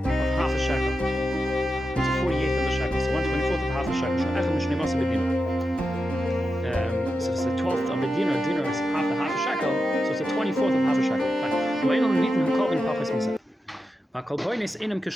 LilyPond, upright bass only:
\new Staff \with { instrumentName = "Upright bass" } { \clef bass \time 6/8 \key f \mixolydian \tempo 4. = 63 c,4. c,4. | c,4. c,4. | f,4. f,4. | f,4. f,4. |
r2. | r2. | r2. | }